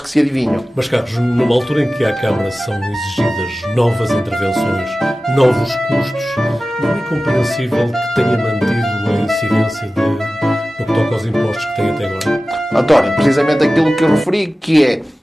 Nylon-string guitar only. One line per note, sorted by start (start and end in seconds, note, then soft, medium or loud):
0.46 0.55 D3 medium
0.46 0.55 F3 medium
0.46 0.55 A3 medium
0.46 0.55 D4 medium
0.46 0.56 E4 medium
1.38 1.47 D3 medium
1.38 1.47 F3 medium
1.38 1.47 A3 medium
1.38 1.47 D4 medium
1.38 1.47 E4 medium
2.28 2.37 E2 medium
2.28 2.37 A#2 medium
2.28 2.37 D3 medium
2.28 2.37 G3 medium
2.28 2.37 D4 medium
2.28 2.37 E4 medium
3.17 3.26 E2 medium
3.17 3.27 A#2 medium
3.17 3.27 D3 medium
3.17 3.27 G3 medium
3.17 3.27 D4 medium
3.17 3.27 E4 medium
4.09 4.18 D3 medium
4.09 4.18 F3 medium
4.09 4.18 A3 medium
4.09 4.18 D4 medium
4.09 4.18 E4 medium
4.55 4.72 D3 medium
4.55 4.72 F3 medium
4.55 4.72 A3 medium
4.55 4.72 D4 medium
4.55 4.72 E4 medium
5.01 5.10 D3 medium
5.01 5.10 F3 medium
5.01 5.10 A3 medium
5.01 5.10 D4 medium
5.01 5.10 E4 medium
5.45 5.62 D3 medium
5.45 5.63 F3 medium
5.45 5.63 A3 medium
5.45 5.63 D4 medium
5.45 5.63 E4 medium
5.91 6.00 E2 medium
5.91 6.00 A#2 medium
5.91 6.00 D3 medium
5.91 6.00 G3 medium
5.91 6.01 D4 medium
5.91 6.01 E4 medium
6.36 6.53 E2 medium
6.36 6.53 A#2 medium
6.36 6.53 D3 medium
6.36 6.53 G3 medium
6.36 6.54 D4 medium
6.36 6.54 E4 medium
6.82 6.91 E2 medium
6.82 6.91 A#2 medium
6.82 6.91 D3 medium
6.82 6.91 G3 medium
6.82 6.91 D4 medium
6.82 6.91 E4 medium
7.27 7.43 E2 medium
7.27 7.43 A#2 medium
7.27 7.43 D3 medium
7.27 7.43 G3 medium
7.27 7.44 D4 medium
7.27 7.44 E4 medium
7.71 7.80 G2 medium
7.71 7.80 D3 medium
7.71 7.80 G3 medium
7.71 7.80 A#3 medium
7.71 7.80 D4 medium
7.71 7.80 A4 medium
8.15 8.32 G2 medium
8.15 8.33 D3 medium
8.15 8.33 G3 medium
8.15 8.33 A#3 medium
8.15 8.33 D4 medium
8.15 8.33 A4 medium
8.61 8.70 G2 medium
8.61 8.70 D3 medium
8.61 8.70 G3 medium
8.61 8.70 A#3 medium
8.61 8.70 D4 medium
8.61 8.70 A4 medium
9.05 9.22 G2 medium
9.05 9.22 D3 medium
9.05 9.23 G3 medium
9.05 9.23 A#3 medium
9.05 9.23 D4 medium
9.05 9.23 A4 medium
9.50 9.59 A2 medium
9.50 9.59 E3 medium
9.50 9.60 A3 medium
9.50 9.60 C#4 medium
9.50 9.60 E4 medium
9.96 10.13 A2 medium
9.96 10.13 E3 medium
9.96 10.13 A3 medium
9.96 10.13 C#4 medium
9.96 10.13 E4 medium
10.41 10.50 A2 medium
10.41 10.51 E3 medium
10.41 10.50 A3 medium
10.41 10.51 C#4 medium
10.41 10.51 E4 medium
10.87 11.05 A2 medium
10.87 11.05 E3 medium
10.87 11.05 A3 medium
10.87 11.05 C#4 medium
10.87 11.05 E4 medium
11.33 11.42 D3 medium
11.33 11.43 A3 medium
11.33 11.43 D4 medium
11.33 11.43 F4 medium
11.79 11.96 D3 medium
11.79 11.97 A3 medium
11.79 11.97 D4 medium
11.79 11.97 F4 medium
12.25 12.34 D3 medium
12.25 12.34 A3 medium
12.25 12.34 D4 medium
12.25 12.35 F4 medium
12.71 12.88 D3 medium
12.71 12.88 A3 medium
12.71 12.88 D4 medium
12.71 12.88 F4 medium
13.17 13.26 E2 medium
13.17 13.26 B2 medium
13.17 13.26 D3 medium
13.17 13.26 G#3 medium
13.17 13.26 B3 medium
13.17 13.26 E4 medium
13.62 13.79 E2 medium
13.62 13.79 B2 medium
13.62 13.79 D3 medium
13.62 13.79 G#3 medium
13.62 13.79 B3 medium
13.62 13.79 E4 medium
14.07 14.16 E2 medium
14.07 14.16 B2 medium
14.07 14.16 D3 medium
14.07 14.17 G#3 medium
14.07 14.17 B3 medium
14.07 14.17 E4 medium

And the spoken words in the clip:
que se adivinham. Mas, Carlos, numa altura em que à Câmara são exigidas novas intervenções, novos custos, não é compreensível que tenha mantido a incidência de, no que toca aos impostos que tem até agora? António, precisamente aquilo que eu referi, que é